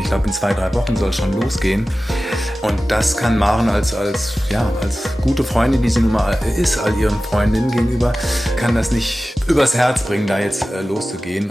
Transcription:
Already playing: 808-style bass F1, ambient pad C5
0.05 fm electric piano D#4 G4 G#4 A#4, kick, closed hi-hat
0.19 808-style bass D#1
0.27 soft synth lead G#5, open hi-hat
0.41 soft synth lead G#5
0.50 kick, cross-stick, closed hi-hat
0.73 808-style bass G1, soft synth lead D5, open hi-hat
0.87 soft synth lead D5, finger snap
0.95 fm electric piano C4 F4 A4 A#4, soft synth lead D5, kick, closed hi-hat
1.18 808-style bass G1, fm electric piano C4 F4 A4 A#4, soft synth lead C5, finger snap, open hi-hat
1.32 fm electric piano C4 F4 A4 A#4, soft synth lead C5, closed hi-hat
1.41 kick, cross-stick, closed hi-hat
1.55 808-style bass G1, soft synth lead A#4
1.64 soft synth lead A#4, open hi-hat
1.78 closed hi-hat
1.87 kick, closed hi-hat
2.10 808-style bass G1, fm electric piano C4 F4 A4 A#4, open hi-hat
2.24 fm electric piano C4 F4 A4 A#4
2.32 soft synth lead A#4, kick, cross-stick, closed hi-hat
2.55 open hi-hat
2.69 808-style bass C2, finger snap, closed hi-hat
2.78 fm electric piano D4 D#4 F4 A#4, kick, closed hi-hat, tambourine
2.92 tambourine
3.00 808-style bass C2, fm electric piano D4 D#4 F4 A#4, finger snap, open hi-hat
3.14 fm electric piano D4 D#4 F4 A#4, soft synth lead F5, closed hi-hat, tambourine
3.23 soft synth lead F5, kick, cross-stick, closed hi-hat, tambourine
3.37 808-style bass C2, tambourine
3.46 soft synth lead F5, open hi-hat
3.60 soft synth lead F5, closed hi-hat, tambourine
3.68 fm electric piano D4 D#4 F4 A#4, kick, closed hi-hat, tambourine
3.83 808-style bass A#1, tambourine
3.91 soft synth lead D#5, open hi-hat
4.05 soft synth lead D#5, tambourine
4.14 kick, cross-stick, closed hi-hat, tambourine
4.28 tambourine
4.37 808-style bass G1, open hi-hat
4.51 finger snap, tambourine
4.60 fm electric piano D4 D#4 F4 A#4, soft synth lead C5, kick, closed hi-hat, tambourine
4.73 soft synth lead C5, tambourine
4.82 808-style bass C2, fm electric piano D4 D#4 F4 A#4, finger snap, open hi-hat
4.96 fm electric piano D4 D#4 F4 G4, soft synth lead D#5, closed hi-hat, tambourine
5.05 kick, cross-stick, closed hi-hat, tambourine
5.19 808-style bass C2, tambourine
5.28 soft synth lead C5, open hi-hat
5.42 soft synth lead C5, closed hi-hat, tambourine
5.50 kick, closed hi-hat, tambourine
5.64 tambourine
5.73 808-style bass G1, soft synth lead A#4, open hi-hat
5.87 808-style bass C2, soft synth lead A#4, tambourine
5.96 kick, cross-stick, closed hi-hat, tambourine
6.10 tambourine
6.19 808-style bass F1, open hi-hat
6.33 808-style bass F1, finger snap, tambourine
6.41 fm electric piano D#4 G4 G#4 A#4, kick, closed hi-hat, tambourine
6.55 tambourine
6.64 808-style bass F1, fm electric piano D#4 G4 G#4 A#4, finger snap, open hi-hat
6.77 fm electric piano D#4 G4 G#4 A#4, soft synth lead A#5, closed hi-hat, tambourine
6.87 soft synth lead A#5, kick, cross-stick, closed hi-hat, tambourine
7.00 808-style bass F1, tambourine
7.10 soft synth lead A#5, open hi-hat
7.23 soft synth lead A#5, closed hi-hat, tambourine
7.32 fm electric piano D#4 G4 G#4 A#4, kick, closed hi-hat, tambourine
7.46 808-style bass D#1, tambourine
7.55 soft synth lead G#5, open hi-hat
7.69 soft synth lead G#5, tambourine
7.78 kick, cross-stick, closed hi-hat, tambourine
7.91 tambourine
8.00 808-style bass G1, soft synth lead D5, open hi-hat
8.14 soft synth lead D5, finger snap, tambourine
8.23 fm electric piano C4 F4 A4 A#4, soft synth lead D5, kick, closed hi-hat, tambourine
8.37 tambourine
8.46 808-style bass G1, fm electric piano C4 F4 A4 A#4, soft synth lead C5, finger snap, open hi-hat
8.60 fm electric piano C4 F4 A4 A#4, soft synth lead C5, closed hi-hat, tambourine
8.69 kick, cross-stick, closed hi-hat, tambourine
8.83 808-style bass G1, soft synth lead A#4, tambourine
8.91 soft synth lead A#4, open hi-hat
9.05 closed hi-hat, tambourine
9.14 closed hi-hat, tambourine
9.29 tambourine
9.37 808-style bass F1, open hi-hat
9.51 808-style bass D2, tambourine
9.59 soft synth lead A#4, cross-stick, closed hi-hat, tambourine
9.73 tambourine
9.82 open hi-hat
9.96 808-style bass G1, finger snap, closed hi-hat, tambourine
10.05 fm electric piano C3 D4 D#4 F4 G4 A#4, ambient pad C5, closed hi-hat
10.28 fm electric piano C3 D4 D#4 F4 G4 A#4, finger snap
10.42 fm electric piano C3 D4 D#4 F4 G4 A#4, closed hi-hat
10.51 closed hi-hat
10.96 fm electric piano C3 D4 D#4 F4 G4 A#4, closed hi-hat
11.19 closed hi-hat
11.41 closed hi-hat

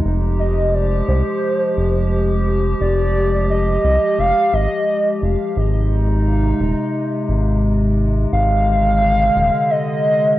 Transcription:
Already playing: ambient pad G#3
0.05 analog synth bass F1, ambient pad F3 G4
0.39 soft synth lead D#5
0.74 soft synth lead D5
1.08 analog synth bass C2, soft synth lead C5
1.77 analog synth bass F1
2.80 analog synth bass F1, soft synth lead D5
3.50 soft synth lead D#5
3.84 analog synth bass C2
4.18 analog synth bass F1, soft synth lead F5
4.53 analog synth bass G#1, soft synth lead D#5
5.22 analog synth bass F1
5.56 analog synth bass G#1, ambient pad C3 G#3 D#4
6.60 analog synth bass D#1
7.29 analog synth bass G#1
8.32 analog synth bass G#1, ambient pad D3, soft synth lead F5
9.36 analog synth bass D#1
9.70 soft synth lead D#5

